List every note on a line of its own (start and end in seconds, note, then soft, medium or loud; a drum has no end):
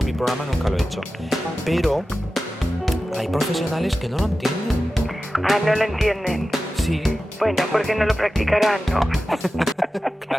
0.01 0.19 D#2 medium
0.01 kick medium
0.01 closed hi-hat medium
0.01 high conga medium
0.15 high conga medium
0.27 snare loud
0.27 clap medium
0.27 closed hi-hat medium
0.53 0.81 E2 loud
0.53 kick medium
0.53 closed hi-hat medium
0.67 kick medium
0.79 kick loud
0.79 closed hi-hat medium
0.79 muted conga soft
0.79 low conga medium
0.93 muted conga soft
0.93 high conga medium
1.05 closed hi-hat medium
1.19 1.28 E2 medium
1.31 1.37 E3 soft
1.31 snare loud
1.31 clap medium
1.31 closed hi-hat medium
1.31 high conga medium
1.45 1.54 E3 medium
1.45 muted conga soft
1.45 high conga medium
1.58 closed hi-hat medium
1.58 high conga medium
1.58 low conga medium
1.71 1.80 E2 medium
1.84 kick medium
1.84 closed hi-hat medium
1.84 muted conga soft
1.98 muted conga soft
2.09 2.28 G#1 medium
2.09 closed hi-hat medium
2.09 high conga medium
2.24 high conga medium
2.36 snare loud
2.36 clap medium
2.36 closed hi-hat medium
2.62 2.80 F2 medium
2.62 kick medium
2.62 closed hi-hat medium
2.88 2.98 E2 loud
2.88 kick loud
2.88 closed hi-hat medium
2.88 low conga medium
3.02 high conga medium
3.14 closed hi-hat medium
3.28 3.37 F#2 medium
3.40 3.46 E3 soft
3.40 snare medium
3.40 clap medium
3.40 closed hi-hat medium
3.40 high conga medium
3.54 3.63 E3 medium
3.54 high conga medium
3.67 closed hi-hat medium
3.67 high conga medium
3.67 low conga medium
3.80 3.89 E2 medium
3.92 kick loud
3.92 closed hi-hat medium
3.92 muted conga soft
4.18 4.37 E2 medium
4.18 kick medium
4.18 closed hi-hat medium
4.18 high conga medium
4.32 high conga medium
4.44 snare loud
4.44 clap medium
4.44 closed hi-hat medium
4.44 muted conga soft
4.58 muted conga soft
4.70 4.89 E2 medium
4.70 kick medium
4.70 closed hi-hat medium
4.70 low conga medium
4.96 5.06 D#2 loud
4.96 kick loud
4.96 closed hi-hat medium
4.96 muted conga soft
4.96 low conga medium
5.11 high conga medium
5.23 closed hi-hat medium
5.37 5.45 F#2 medium
5.49 5.55 D#3 soft
5.49 snare loud
5.49 clap medium
5.49 closed hi-hat medium
5.49 muted conga soft
5.49 high conga medium
5.63 5.71 D#3 medium
5.63 muted conga soft
5.63 high conga soft
5.75 closed hi-hat medium
5.75 high conga medium
5.75 low conga medium
5.89 5.97 D#2 medium
6.01 kick loud
6.01 closed hi-hat medium
6.15 muted conga soft
6.26 6.45 D#2 medium
6.26 closed hi-hat medium
6.26 high conga medium
6.41 high conga medium
6.53 snare loud
6.53 clap medium
6.53 closed hi-hat medium
6.53 muted conga soft
6.67 muted conga soft
6.79 6.97 E2 medium
6.79 kick medium
6.79 closed hi-hat medium
7.05 7.15 D#2 loud
7.05 kick loud
7.05 closed hi-hat medium
7.05 muted conga soft
7.05 low conga medium
7.19 high conga medium
7.31 closed hi-hat medium
7.45 7.54 F#2 medium
7.57 7.63 D#3 soft
7.57 snare loud
7.57 clap medium
7.57 closed hi-hat medium
7.57 muted conga soft
7.57 high conga medium
7.71 7.80 D#3 medium
7.71 high conga soft
7.84 closed hi-hat medium
7.84 high conga medium
7.84 low conga medium
7.98 8.06 D#2 medium
8.10 kick loud
8.10 closed hi-hat medium
8.10 muted conga soft
8.24 muted conga soft
8.36 8.54 D#2 medium
8.36 kick medium
8.36 closed hi-hat medium
8.36 high conga medium
8.50 high conga medium
8.62 snare medium
8.62 clap medium
8.62 closed hi-hat medium
8.62 muted conga soft
8.76 muted conga soft
8.88 9.15 E2 loud
8.88 kick medium
8.88 closed hi-hat medium
9.02 kick loud
9.14 kick loud
9.14 closed hi-hat medium
9.14 low conga medium
9.28 high conga medium
9.40 closed hi-hat medium
9.54 9.63 E2 medium
9.66 9.72 E3 soft
9.66 snare loud
9.66 clap medium
9.66 closed hi-hat medium
9.66 high conga medium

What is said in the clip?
en mi programa, nunca lo he hecho. Pero hay profesionales que no lo entienden. Ah, no lo entienden. Sí. Bueno, porque no lo practicarán, ¿no?